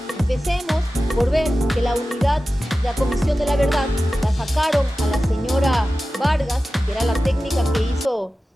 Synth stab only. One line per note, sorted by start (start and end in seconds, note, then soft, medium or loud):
0.00 0.92 A#3 medium
0.00 0.93 C#4 medium
0.00 0.93 F4 medium
0.00 0.93 G4 medium
0.00 0.93 A4 loud
0.95 1.17 A#3 medium
0.95 1.17 C#4 medium
0.95 1.17 F4 medium
0.95 1.17 G4 medium
0.95 1.17 A4 medium
1.20 1.43 A#3 medium
1.20 1.43 C#4 medium
1.20 1.43 F4 medium
1.20 1.43 G4 medium
1.20 1.43 A4 medium
1.45 1.58 A#3 medium
1.45 1.58 C#4 medium
1.45 1.58 F4 medium
1.45 1.58 G4 medium
1.45 1.59 A4 medium
1.60 2.94 A#3 medium
1.60 2.94 C#4 medium
1.60 2.94 F4 medium
1.60 2.95 G4 medium
1.60 2.95 A4 medium
2.96 3.19 A#3 medium
2.96 3.19 C#4 medium
2.96 3.19 F4 medium
2.96 3.19 G4 medium
2.96 3.19 A4 medium
3.22 3.45 A#3 medium
3.22 3.45 C#4 medium
3.22 3.45 F4 medium
3.22 3.45 G4 medium
3.22 3.45 A4 medium
3.47 3.60 A#3 medium
3.47 3.60 C#4 medium
3.47 3.60 F4 medium
3.47 3.60 G4 medium
3.47 3.60 A4 loud
3.62 4.21 A#3 medium
3.62 4.21 C#4 medium
3.62 4.22 F4 medium
3.62 4.22 G4 medium
3.62 4.22 A4 medium
4.98 5.21 C4 medium
4.98 5.21 D4 medium
4.98 5.21 E4 medium
4.98 5.21 F4 medium
4.98 5.21 A4 medium
5.23 5.46 C4 medium
5.23 5.46 D4 medium
5.23 5.46 E4 medium
5.23 5.46 F4 medium
5.23 5.47 A4 medium
5.49 5.62 C4 medium
5.49 5.62 D4 medium
5.49 5.62 E4 medium
5.49 5.62 F4 medium
5.49 5.62 A4 medium
5.64 6.98 C4 medium
5.64 6.98 D4 medium
5.64 6.98 E4 medium
5.64 6.98 F4 medium
5.64 6.98 A4 loud
7.00 7.22 C4 medium
7.00 7.22 D4 medium
7.00 7.22 E4 medium
7.00 7.22 F4 medium
7.00 7.22 A4 medium
7.25 7.48 C4 medium
7.25 7.48 D4 medium
7.25 7.48 E4 medium
7.25 7.48 F4 medium
7.25 7.48 A4 medium
7.50 7.63 C4 medium
7.50 7.63 D4 medium
7.50 7.63 E4 medium
7.50 7.64 F4 medium
7.50 7.64 A4 medium
7.65 8.05 C4 medium
7.65 8.05 D4 medium
7.65 8.05 E4 medium
7.65 8.05 F4 medium
7.65 8.05 A4 medium